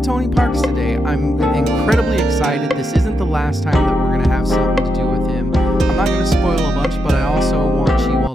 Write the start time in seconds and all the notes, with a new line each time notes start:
Already playing: C2 D#3 A#3 C4 D4 F4 G4 A#4
0.36 C2 D#3 A#3 C4 D4 G4, kick
0.64 cross-stick
1.39 D#3 A#3 C4 D4 A4
1.66 F4 D5
1.92 C2 D#4 C5, kick
2.18 D4 A#4
2.44 A#3 G4
2.71 cross-stick
2.96 C2, kick
3.47 G2
3.72 F1 F3 G#3 C4 D#4 G4, kick
4.25 F1, kick
4.49 F3 G#3 C4 D#4 G4
4.78 cross-stick
5.53 F1 F3 G#3 C4 D#4 G4, kick
5.80 D#4 C5, kick
6.06 G#1 G4 D#5
6.32 F1 F4 D5, kick
6.58 G4 D#5
6.84 cross-stick
7.09 F1 D#4 C5, kick
7.34 F3 G#3 C4 D#4 G4
7.86 A1 E3 A3 B3 C4 G4, kick